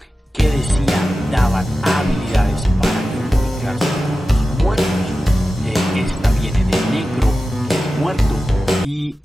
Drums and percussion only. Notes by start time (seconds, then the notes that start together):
0.40 kick, open hi-hat
0.70 kick
0.88 snare, open hi-hat
1.37 kick, open hi-hat
1.86 snare, open hi-hat
2.26 snare
2.34 kick, open hi-hat
2.65 kick
2.83 snare, open hi-hat
3.32 kick, open hi-hat
3.81 snare, open hi-hat
4.28 kick, open hi-hat
4.60 kick
4.77 snare, open hi-hat
5.26 kick, open hi-hat
5.75 snare, open hi-hat
6.24 kick, open hi-hat
6.55 kick
6.72 snare, open hi-hat
7.22 kick, open hi-hat
7.70 snare, open hi-hat
8.18 kick, open hi-hat
8.49 kick
8.68 snare, open hi-hat